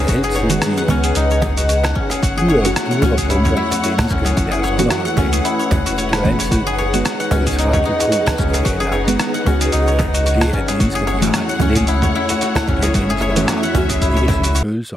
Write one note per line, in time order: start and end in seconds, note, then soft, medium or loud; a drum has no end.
0.00 0.50 G#3 medium
0.00 0.51 B3 medium
0.00 0.89 C#4 medium
0.00 1.16 D#4 medium
0.00 2.19 D#4 medium
0.00 0.51 F#4 loud
0.00 0.23 G#4 medium
0.00 2.20 G#4 medium
0.00 2.19 B4 medium
0.00 0.35 C#5 medium
0.00 0.77 F#5 medium
0.00 10.77 F#5 medium
0.08 0.59 F#1 loud
0.08 0.50 F#4 medium
0.08 kick loud
0.08 closed hi-hat soft
0.08 shaker medium
0.23 1.04 G#4 loud
0.23 shaker soft
0.35 1.31 C#5 medium
0.35 cajon slap medium
0.49 0.86 D#3 medium
0.49 0.86 G#3 medium
0.49 0.87 B3 medium
0.49 0.62 F#4 medium
0.49 0.87 F#4 loud
0.49 closed hi-hat medium
0.49 shaker medium
0.62 1.57 F#4 medium
0.62 cross-stick medium
0.62 closed hi-hat soft
0.62 shaker medium
0.77 1.84 F#5 medium
0.77 shaker soft
0.87 1.12 C#2 medium
0.87 2.21 D#3 medium
0.87 2.21 G#3 medium
0.87 2.22 B3 medium
0.87 1.95 C#4 medium
0.87 2.23 F#4 medium
0.87 cajon bass medium
1.04 2.10 G#4 medium
1.04 closed hi-hat medium
1.04 shaker medium
1.15 1.93 C#2 loud
1.15 1.42 D#4 medium
1.15 closed hi-hat soft
1.15 shaker medium
1.30 2.49 C#5 medium
1.30 shaker soft
1.42 3.36 D#4 medium
1.42 cajon bass medium
1.42 kick loud
1.42 cajon slap medium
1.42 mid tom medium
1.57 1.68 F#4 medium
1.57 closed hi-hat medium
1.57 shaker medium
1.69 2.22 F#4 medium
1.69 closed hi-hat soft
1.69 shaker medium
1.84 2.91 F#5 medium
1.84 cross-stick medium
1.84 cajon slap medium
1.84 shaker soft
1.95 3.02 C#4 medium
1.95 kick loud
2.10 2.37 G#4 medium
2.10 cajon slap medium
2.10 closed hi-hat medium
2.10 shaker medium
2.22 2.73 F#1 loud
2.22 6.48 A3 medium
2.22 6.48 E4 medium
2.22 2.64 F#4 medium
2.22 4.36 C#5 medium
2.22 kick loud
2.22 closed hi-hat soft
2.22 shaker medium
2.38 3.17 G#4 medium
2.38 shaker soft
2.48 3.44 C#5 medium
2.48 cajon slap medium
2.64 3.00 E3 medium
2.64 3.01 A3 medium
2.64 3.01 C#4 medium
2.64 2.76 F#4 medium
2.64 3.01 F#4 medium
2.64 closed hi-hat medium
2.64 shaker medium
2.76 3.71 F#4 medium
2.76 cross-stick medium
2.76 closed hi-hat soft
2.76 shaker medium
2.91 3.98 F#5 medium
2.91 shaker soft
3.01 3.54 C#2 medium
3.01 4.75 E3 medium
3.01 4.75 A3 medium
3.01 4.10 C#4 medium
3.01 4.76 C#4 medium
3.01 4.77 F#4 loud
3.01 cajon bass medium
3.18 4.25 G#4 medium
3.18 kick medium
3.18 closed hi-hat medium
3.18 shaker medium
3.30 3.56 E4 medium
3.30 closed hi-hat soft
3.30 shaker medium
3.45 4.63 C#5 medium
3.45 mid tom medium
3.45 shaker soft
3.57 5.44 E4 medium
3.71 3.83 F#4 medium
3.71 cajon slap medium
3.71 closed hi-hat soft
3.71 shaker medium
3.83 4.36 F#4 medium
3.83 closed hi-hat soft
3.83 shaker medium
3.98 5.05 F#5 medium
3.98 cajon bass medium
3.98 cross-stick medium
3.98 shaker soft
4.10 4.33 C#2 medium
4.10 5.17 C#4 medium
4.10 kick loud
4.10 cajon slap soft
4.10 mid tom medium
4.25 4.51 G#4 medium
4.25 cajon slap medium
4.25 closed hi-hat soft
4.25 shaker medium
4.37 4.88 F#1 medium
4.37 4.78 F#4 medium
4.37 10.77 B4 medium
4.37 kick loud
4.37 closed hi-hat soft
4.37 shaker medium
4.51 5.33 G#4 medium
4.51 shaker soft
4.64 5.59 C#5 medium
4.64 cajon slap medium
4.78 5.14 E3 medium
4.78 5.15 A3 medium
4.78 5.15 C#4 medium
4.78 4.91 F#4 medium
4.78 5.15 F#4 loud
4.78 closed hi-hat soft
4.78 shaker medium
4.90 5.86 F#4 medium
4.90 cross-stick medium
4.90 closed hi-hat soft
4.90 shaker medium
5.05 5.71 F#5 medium
5.05 shaker soft
5.16 5.40 C#2 medium
5.16 6.22 E3 medium
5.16 6.22 A3 medium
5.16 7.31 C#4 medium
5.16 6.23 C#4 medium
5.16 cajon bass medium
5.16 mid tom medium
5.20 6.24 F#4 medium
5.33 6.66 G#4 medium
5.33 closed hi-hat soft
5.33 shaker medium
5.45 7.65 E4 medium
5.45 closed hi-hat soft
5.45 shaker medium
5.59 5.97 C#5 medium
5.59 shaker soft
5.71 5.84 C#2 medium
5.71 6.25 F#5 medium
5.71 kick loud
5.71 cajon bass medium
5.71 cajon slap medium
5.71 mid tom medium
5.86 6.48 E1 medium
5.86 6.51 F#4 medium
5.86 closed hi-hat soft
5.86 shaker medium
5.98 6.39 C#5 medium
5.98 closed hi-hat soft
5.98 shaker medium
6.13 8.18 B4 medium
6.13 cross-stick medium
6.13 cajon slap soft
6.13 shaker soft
6.23 6.32 E3 medium
6.23 6.33 A3 medium
6.23 6.33 C#4 medium
6.23 6.33 G#4 medium
6.23 7.19 F#5 medium
6.23 kick medium
6.39 6.78 C#5 medium
6.39 cajon slap medium
6.39 closed hi-hat medium
6.39 shaker medium
6.51 7.02 F#1 loud
6.51 10.77 D#4 medium
6.51 6.93 F#4 medium
6.51 10.77 G#4 medium
6.51 kick loud
6.51 closed hi-hat soft
6.51 shaker medium
6.67 7.46 G#4 loud
6.67 shaker soft
6.78 7.73 C#5 medium
6.78 cajon slap medium
6.93 7.29 D#3 medium
6.93 7.29 G#3 medium
6.93 7.29 B3 medium
6.93 7.04 F#4 medium
6.93 7.30 F#4 medium
6.93 closed hi-hat medium
6.93 shaker medium
7.05 8.00 F#4 medium
7.05 cross-stick medium
7.05 closed hi-hat soft
7.05 shaker medium
7.20 8.26 F#5 medium
7.20 shaker soft
7.30 7.83 C#2 medium
7.30 9.03 D#3 medium
7.30 9.04 G#3 medium
7.30 9.05 B3 medium
7.30 8.38 C#4 medium
7.30 9.05 F#4 loud
7.30 cajon bass medium
7.46 8.53 G#4 medium
7.46 kick medium
7.46 closed hi-hat medium
7.46 shaker medium
7.59 7.85 D#4 medium
7.59 closed hi-hat soft
7.59 shaker medium
7.73 8.91 C#5 medium
7.73 mid tom medium
7.73 shaker soft
7.85 9.72 D#4 medium
8.00 8.11 F#4 medium
8.00 cajon slap medium
8.00 closed hi-hat soft
8.00 shaker medium
8.12 8.64 F#4 medium
8.12 closed hi-hat soft
8.12 shaker medium
8.26 9.34 F#5 medium
8.26 cajon bass medium
8.26 cross-stick medium
8.26 shaker soft
8.38 8.62 C#2 medium
8.38 9.46 C#4 medium
8.38 kick loud
8.38 mid tom medium
8.53 8.80 G#4 medium
8.53 cajon slap medium
8.53 closed hi-hat medium
8.53 shaker medium
8.65 9.16 F#1 loud
8.65 9.07 F#4 medium
8.65 kick loud
8.65 closed hi-hat soft
8.65 shaker medium
8.80 9.61 G#4 loud
8.80 shaker soft
8.92 9.87 C#5 medium
8.92 cajon slap medium
9.06 9.43 D#3 medium
9.06 9.43 G#3 medium
9.06 9.44 B3 medium
9.06 9.19 F#4 medium
9.06 9.44 F#4 loud
9.06 closed hi-hat medium
9.06 shaker medium
9.19 10.14 F#4 medium
9.19 cross-stick medium
9.19 closed hi-hat soft
9.19 shaker medium
9.34 10.41 F#5 medium
9.34 shaker soft
9.44 9.69 C#2 medium
9.44 10.78 D#3 medium
9.44 10.78 G#3 medium
9.44 10.79 B3 medium
9.44 10.53 C#4 medium
9.44 10.80 F#4 medium
9.44 cajon bass medium
9.61 10.68 G#4 medium
9.61 closed hi-hat medium
9.61 shaker medium
9.72 10.50 C#2 medium
9.72 9.99 D#4 medium
9.72 closed hi-hat soft
9.72 shaker medium
9.87 11.07 C#5 medium
9.87 shaker soft
9.99 11.94 D#4 medium
9.99 kick loud
9.99 cajon bass medium
9.99 cajon slap medium
9.99 mid tom medium
10.14 10.25 F#4 medium
10.14 closed hi-hat soft
10.14 shaker medium
10.26 10.80 F#4 medium
10.26 closed hi-hat soft
10.26 shaker medium
10.41 11.49 F#5 medium
10.41 cross-stick medium
10.41 cajon slap medium
10.41 shaker soft
10.53 11.61 C#4 medium
10.53 kick medium
10.68 10.95 G#4 medium
10.68 cajon slap medium
10.68 closed hi-hat medium
10.68 shaker medium
10.80 11.31 F#1 loud
10.80 14.63 A3 medium
10.80 14.63 E4 medium
10.80 11.22 F#4 medium
10.80 14.63 C#5 medium
10.80 12.92 F#5 medium
10.80 kick loud
10.80 closed hi-hat soft
10.80 shaker medium
10.95 11.76 G#4 loud
10.95 shaker soft
11.07 12.03 C#5 medium
11.07 cajon slap medium
11.21 11.57 E3 medium
11.21 11.57 A3 medium
11.21 11.58 C#4 medium
11.21 11.34 F#4 medium
11.21 11.58 F#4 medium
11.21 closed hi-hat medium
11.21 shaker medium
11.34 12.30 F#4 medium
11.34 cross-stick medium
11.34 closed hi-hat soft
11.34 shaker medium
11.49 12.56 F#5 medium
11.49 shaker soft
11.59 12.11 C#2 medium
11.59 13.32 E3 loud
11.59 13.32 A3 medium
11.59 13.33 C#4 medium
11.59 12.68 C#4 medium
11.59 13.34 F#4 loud
11.59 cajon bass medium
11.75 12.83 G#4 medium
11.75 kick medium
11.75 closed hi-hat medium
11.75 shaker medium
11.87 12.15 E4 medium
11.87 closed hi-hat soft
11.87 shaker medium
12.02 13.21 C#5 medium
12.02 mid tom medium
12.02 shaker soft
12.15 14.01 E4 medium
12.29 12.41 F#4 medium
12.29 cajon slap medium
12.29 closed hi-hat medium
12.29 shaker medium
12.41 12.94 F#4 medium
12.41 closed hi-hat soft
12.41 shaker medium
12.55 13.63 F#5 loud
12.55 cajon bass medium
12.55 cross-stick medium
12.55 shaker soft
12.67 12.91 C#2 medium
12.67 13.74 C#4 medium
12.67 kick loud
12.67 cajon slap soft
12.67 mid tom medium
12.82 13.09 G#4 medium
12.82 cajon slap medium
12.82 closed hi-hat medium
12.82 shaker medium
12.94 13.45 F#1 medium
12.94 13.37 F#4 medium
12.94 14.63 E5 medium
12.94 kick loud
12.94 closed hi-hat soft
12.94 shaker soft
13.09 13.89 G#4 loud
13.09 shaker soft
13.21 14.16 C#5 medium
13.21 cajon slap medium
13.36 13.72 E3 medium
13.36 13.72 A3 medium
13.36 13.72 C#4 medium
13.36 13.48 F#4 medium
13.36 13.73 F#4 medium
13.36 closed hi-hat medium
13.36 shaker medium
13.48 14.43 F#4 medium
13.48 cross-stick medium
13.48 closed hi-hat soft
13.48 shaker medium
13.63 14.63 F#5 medium
13.63 shaker soft
13.73 13.98 C#2 medium
13.73 14.63 E3 medium
13.73 14.63 A3 medium
13.73 14.63 C#4 medium
13.73 14.63 F#4 medium
13.73 cajon bass medium
13.73 mid tom medium
13.89 14.63 G#4 medium
13.89 kick medium
13.89 cajon slap medium
13.89 closed hi-hat medium
13.89 shaker medium
14.01 14.63 C#2 medium
14.01 14.28 E4 medium
14.01 kick medium
14.01 closed hi-hat soft
14.01 shaker medium
14.16 14.63 C#5 medium
14.16 shaker soft
14.28 14.63 E4 medium
14.28 kick loud
14.28 cajon bass medium
14.28 cajon slap medium
14.28 mid tom medium
14.43 14.54 F#4 medium
14.43 closed hi-hat medium
14.43 shaker medium
14.55 14.63 F#4 medium
14.55 closed hi-hat soft
14.55 shaker medium